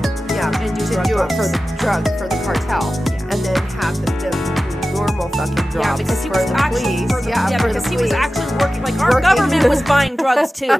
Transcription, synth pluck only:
X:1
M:4/4
L:1/16
Q:1/4=119
K:Alyd
V:1 name="Synth pluck"
c2 e2 f4 f2 e4 z2 | d2 f6 e6 z2 | z6 f2 g2 a2 a3 z | z2 f2 a2 g2 f4 f3 z |
c2 e2 f4 f2 e4 z2 |]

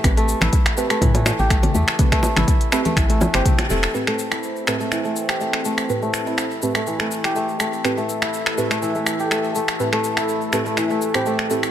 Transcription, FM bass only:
X:1
M:4/4
L:1/16
Q:"Swing 16ths" 1/4=123
K:Am
V:1 name="FM bass" clef=bass
A,,,2 z A,,, z4 A,,2 z A,,,2 z E,, z | z3 A,,, z4 A,,,2 z G,,, z2 E,,, z | z16 | z16 |
z16 | z16 |]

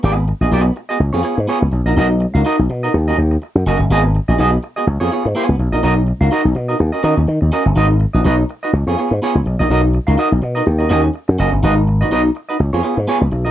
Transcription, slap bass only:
X:1
M:4/4
L:1/16
Q:"Swing 16ths" 1/4=124
K:Abdor
V:1 name="Slap bass" clef=bass
A,,,3 B,,, C,,2 z2 D,, F,, z A,, z D,, =B,,, ^A,,, | =B,,,3 D,, z B,,, =B,,2 E,,2 E,,2 z G,, G,,, =G,,, | A,,,3 B,,, C,,2 z2 D,, F,, z A,, z D,, =B,,, ^A,,, | =B,,,3 D,, z B,,, =B,,2 E,, z E, E,, E, E,, z =G,,, |
A,,,3 B,,, C,,2 z2 D,, F,, z A,, z D,, =B,,, ^A,,, | =B,,,3 D,, z B,,, =B,,2 E,,2 E,,2 z G,, G,,, =G,,, | A,,,3 B,,, C,,2 z2 D,, F,, z A,, z D,, =B,,, ^A,,, |]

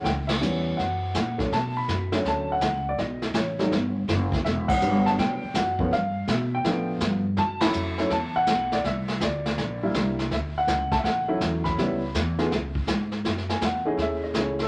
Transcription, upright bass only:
X:1
M:4/4
L:1/8
Q:"Swing" 1/4=164
K:C#m
V:1 name="Upright bass" clef=bass
C,,2 E,,2 F,,2 ^A,,2 | [K:Bm] B,,2 F,,2 D,,2 C,,2 | B,,,2 A,,,2 G,,,2 F,,,2 | E,,,2 G,,,2 B,,, z F,,2 |
G,,2 B,,2 A,,2 G,,2 | F,,2 ^E,,2 =E,,2 B,,,2 | =C,,2 D,,2 _B,,,2 C,,2 | D,,2 C,,2 A,,,2 E,,2 |
C,,2 E,,2 C,,2 ^G,,2 | [K:F#dor] F,,2 E,,2 D,,2 C,,2 |]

